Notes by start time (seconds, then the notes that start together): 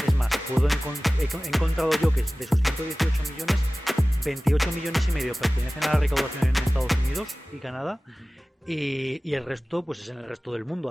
0.08 kick, shaker
0.22 shaker
0.33 clap, shaker
0.47 shaker
0.57 kick, shaker
0.71 clap, shaker
0.81 shaker
0.95 shaker
1.06 kick, clap, shaker
1.20 shaker
1.30 shaker
1.44 shaker
1.54 kick, clap, shaker
1.68 shaker
1.79 shaker
1.93 clap, shaker
2.03 kick, shaker
2.17 shaker
2.28 shaker
2.42 shaker
2.52 kick, shaker
2.66 clap, shaker
2.77 shaker
2.91 shaker
3.01 kick, clap, shaker
3.15 shaker
3.25 shaker
3.39 shaker
3.50 kick, clap, shaker
3.64 shaker
3.74 shaker
3.88 clap, shaker
3.98 kick, shaker
4.12 shaker
4.22 shaker
4.36 shaker
4.47 kick, shaker
4.61 clap, shaker
4.72 shaker
4.85 shaker
4.96 kick, clap, shaker
5.10 shaker
5.20 shaker
5.34 shaker
5.45 kick, clap, shaker
5.59 shaker
5.69 shaker
5.83 clap, shaker
5.93 kick, shaker
6.08 shaker
6.18 clap, shaker
6.32 shaker
6.42 kick, shaker
6.56 clap, shaker
6.67 kick, shaker
6.81 shaker
6.91 kick, clap, shaker
7.05 shaker
7.15 shaker
7.29 shaker